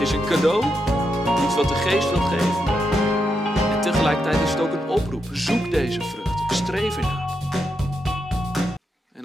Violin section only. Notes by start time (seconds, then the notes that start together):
Already playing: C5 C6
0.87 C#5 C#6
2.66 C5 C6
2.92 C5 C6
3.56 C5 C6
3.95 A#4 A#5
4.33 A#4 A#5